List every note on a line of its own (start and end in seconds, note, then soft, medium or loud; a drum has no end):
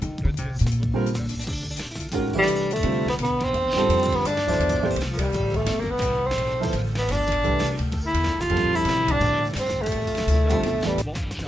0.02 0.24 D#3 medium
0.02 closed hi-hat soft
0.25 0.38 D3 medium
0.37 0.60 C3 medium
0.37 closed hi-hat soft
0.59 1.39 A#2 medium
0.59 closed hi-hat soft
0.72 closed hi-hat soft
0.94 1.06 D3 medium
0.94 1.06 G3 medium
0.94 1.06 C4 medium
0.94 1.06 F4 medium
0.94 1.07 A#4 medium
1.06 closed hi-hat soft
1.29 closed hi-hat soft
1.41 closed hi-hat soft
1.77 closed hi-hat soft
2.00 closed hi-hat soft
2.12 2.34 D#3 medium
2.12 2.34 G#3 medium
2.12 2.34 C#4 medium
2.12 2.34 F#4 medium
2.12 2.34 A#4 medium
2.12 closed hi-hat soft
2.35 2.66 E3 medium
2.35 2.74 G3 medium
2.35 2.66 A3 medium
2.35 2.67 D4 medium
2.35 2.67 G4 medium
2.35 2.67 B4 medium
2.48 closed hi-hat medium
2.71 3.07 A3 loud
2.71 closed hi-hat soft
2.83 3.18 C3 medium
2.83 3.04 D3 medium
2.83 3.04 G3 medium
2.83 3.04 C4 medium
2.83 3.04 F4 medium
2.83 3.05 A4 medium
2.83 ride medium
3.06 3.14 B3 medium
3.06 kick soft
3.19 3.53 B2 medium
3.19 3.45 B3 medium
3.19 hi-hat pedal soft
3.19 ride medium
3.44 4.17 C4 medium
3.54 3.88 E2 medium
3.54 ride soft
3.76 4.22 D3 medium
3.76 4.22 G3 medium
3.76 4.22 C4 medium
3.76 4.22 F4 medium
3.76 4.23 A4 medium
3.76 snare soft
3.89 4.24 F2 medium
3.89 hi-hat pedal medium
3.89 ride medium
4.12 4.28 B3 medium
4.12 ride soft
4.25 4.59 G2 medium
4.25 4.97 D4 medium
4.25 snare soft
4.25 ride medium
4.47 4.81 B2 medium
4.47 4.81 F3 medium
4.47 4.81 E4 medium
4.47 4.81 A4 medium
4.47 4.81 C5 medium
4.47 kick soft
4.59 4.94 E2 medium
4.59 hi-hat pedal medium
4.59 ride medium
4.83 4.94 E3 medium
4.83 4.94 A3 medium
4.83 4.94 D4 medium
4.83 4.94 G4 medium
4.83 4.95 C5 medium
4.96 5.30 C2 medium
4.96 ride medium
5.11 5.22 F3 medium
5.18 5.57 G3 medium
5.18 kick medium
5.18 ride medium
5.31 5.65 A1 medium
5.31 hi-hat pedal soft
5.54 5.81 A3 medium
5.54 kick medium
5.54 ride soft
5.66 6.01 G1 medium
5.66 ride medium
5.80 5.92 A#3 medium
5.90 6.28 B3 medium
6.01 6.36 C2 medium
6.01 hi-hat pedal medium
6.01 ride medium
6.26 6.67 C4 medium
6.38 6.72 B1 medium
6.38 ride soft
6.60 6.71 F3 medium
6.60 6.72 B3 medium
6.60 6.72 E4 medium
6.60 6.72 A4 medium
6.60 6.72 C5 medium
6.73 7.07 A1 medium
6.73 hi-hat pedal medium
6.73 ride medium
6.98 7.13 B3 medium
7.08 7.43 G1 medium
7.08 7.81 D4 medium
7.08 ride medium
7.32 ride medium
7.44 7.78 C2 medium
7.44 7.64 E3 medium
7.44 7.65 A3 soft
7.44 7.65 D4 soft
7.44 7.65 G4 soft
7.44 7.65 B4 medium
7.44 hi-hat pedal soft
7.66 ride soft
7.79 8.13 D2 medium
7.79 ride soft
8.06 8.42 E4 medium
8.14 8.28 E2 medium
8.14 hi-hat pedal soft
8.14 ride medium
8.26 8.37 C2 soft
8.38 8.49 B1 medium
8.38 8.76 F4 medium
8.50 8.84 F2 medium
8.50 9.48 D3 medium
8.50 9.49 F3 soft
8.50 9.49 G3 soft
8.50 9.49 C4 medium
8.50 9.49 A4 medium
8.50 ride medium
8.75 9.13 E4 medium
8.85 9.19 C3 medium
8.85 hi-hat pedal medium
8.85 ride medium
9.08 9.45 D4 loud
9.08 kick medium
9.08 ride medium
9.20 9.55 A2 medium
9.56 9.90 G2 medium
9.56 9.83 C4 medium
9.56 hi-hat pedal medium
9.56 ride medium
9.81 10.88 A3 medium
9.91 10.26 F2 medium
9.91 ride medium
10.15 ride soft
10.27 10.61 D2 medium
10.27 hi-hat pedal medium
10.27 ride medium
10.49 10.61 D3 medium
10.49 10.61 G3 medium
10.49 10.61 C4 medium
10.49 10.61 F4 medium
10.49 10.61 A4 medium
10.49 ride soft
10.62 10.96 E2 medium
10.62 ride medium
10.84 10.96 E3 medium
10.84 11.02 G3 medium
10.84 10.96 A3 soft
10.84 10.96 D4 soft
10.84 10.97 G4 soft
10.84 10.97 B4 medium
10.97 11.02 C2 medium
10.97 hi-hat pedal medium
10.97 ride medium